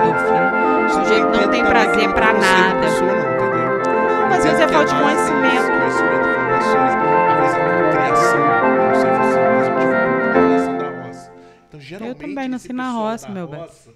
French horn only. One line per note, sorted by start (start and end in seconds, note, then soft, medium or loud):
0.00 0.13 A3 soft
0.12 0.27 C4 soft
0.25 0.39 A3 soft
0.37 0.49 C4 medium
0.49 0.65 A3 medium
0.64 0.78 C4 medium
0.77 0.91 A3 medium
0.89 1.03 C4 soft
1.03 1.18 A3 medium
1.17 1.32 C4 soft
1.30 1.45 A3 soft
1.44 1.56 C4 soft
1.57 1.72 D4 soft
1.71 1.87 A#3 soft
1.85 2.01 D4 soft
2.00 2.13 A#3 soft
2.14 2.29 C4 soft
2.28 2.44 A3 soft
2.43 2.57 C4 soft
2.55 2.69 A3 soft
2.69 2.84 C4 soft
2.83 2.98 A3 soft
2.96 3.11 C4 soft
3.09 3.23 A3 soft
3.24 3.39 E3 soft
3.37 3.54 G3 soft
3.53 3.68 E3 soft
3.66 3.79 G3 soft
3.80 3.95 C4 soft
3.93 4.07 A3 soft
4.06 4.22 C4 soft
4.20 4.33 A3 soft
4.34 4.49 C4 soft
4.47 4.62 A3 soft
4.61 4.77 C4 soft
4.75 4.86 A3 soft
4.87 5.03 C4 soft
5.02 5.17 A3 soft
5.15 5.30 C4 soft
5.28 5.41 A3 soft
5.41 5.57 C4 soft
5.55 5.71 A#3 soft
5.69 5.84 C4 soft
5.82 5.95 A#3 soft
5.95 6.10 C4 soft
6.08 6.23 A#3 soft
6.21 6.35 C4 soft
6.34 6.47 A#3 soft
6.48 6.62 C4 soft
6.61 6.76 A3 soft
6.75 6.90 C4 soft
6.88 7.01 A3 soft
7.01 7.16 D#3 medium
7.14 7.30 F3 medium
7.28 7.43 D#3 medium
7.42 7.55 F3 medium
7.55 7.70 D#3 medium
7.68 7.84 F3 medium
7.82 7.97 D#3 medium
7.95 8.08 F3 medium
8.09 8.24 D3 medium
8.22 8.36 F3 medium
8.35 8.49 D3 medium
8.48 8.61 F3 medium
8.62 8.77 A3 medium
8.76 8.91 F3 medium
8.89 9.05 A3 medium
9.03 9.17 F3 medium
9.17 9.35 A3 medium
9.33 9.48 F3 medium
9.47 9.62 A3 medium
9.61 9.76 F3 medium
9.77 9.92 E3 medium
9.90 10.07 G3 medium
10.06 10.22 E3 soft
10.21 10.34 G3 soft
10.34 10.59 F3 medium